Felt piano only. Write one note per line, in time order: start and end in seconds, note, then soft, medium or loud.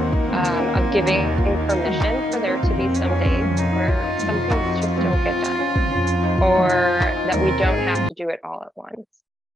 0.12 0.23 D#4 medium
0.28 0.50 C4 medium
0.60 0.70 C#4 medium
0.75 0.86 C4 medium
0.91 1.12 C#4 medium
1.23 1.33 D#4 medium
1.38 1.49 F4 medium
1.54 1.75 D#4 medium
1.85 1.96 F#4 medium
2.00 2.11 D#4 medium
2.16 2.37 D#4 medium
2.48 2.58 C4 medium
2.63 2.74 F4 loud
2.79 3.00 C4 medium
3.10 3.21 C#4 medium
3.25 3.36 C4 medium
3.41 3.62 C#4 medium
3.73 3.83 D#4 medium
3.88 3.98 F4 medium
4.03 4.25 D#4 medium
4.35 4.45 F4 medium
4.51 4.61 D#4 medium
4.66 4.87 D#4 medium
4.97 5.08 C4 medium
5.13 5.24 F4 loud
5.28 5.50 C4 medium
5.60 5.71 C#4 medium
5.75 5.86 C4 medium
5.91 6.12 C#4 medium
6.23 6.33 D#4 medium
6.38 6.48 F4 medium
6.54 6.75 D#4 medium
6.85 6.96 F4 medium
7.00 7.11 D#4 medium
7.16 7.38 D#4 medium
7.48 7.58 C4 medium
7.64 7.74 D#4 medium
7.79 8.00 C4 medium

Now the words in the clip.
um, of giving permission for there to be some days where some things just don't get done or that we don't have to do it all at once.